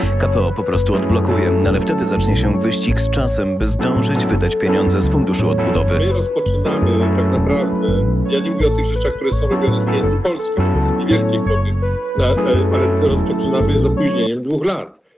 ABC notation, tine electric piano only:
X:1
M:4/4
L:1/16
Q:"Swing 16ths" 1/4=84
K:F#m
V:1 name="Tine electric piano"
z4 z [F,A,CEG]2 [F,A,CEA]8- [F,A,CEA] | z4 z [F,B,CEA]2 [F,B,CEA] z2 [F,B,CEA]4- [F,B,CEA] [F,B,CEA] | z4 z [F,A,CEG]2 [F,A,CEA]8- [F,A,CEA] | z4 z [F,B,CEA]2 [F,B,CEA] z3 [F,B,CEA]4- [F,B,CEA] |
z4 z [F,A,CEG]2 [F,A,CEA]8- [F,A,CEA] |]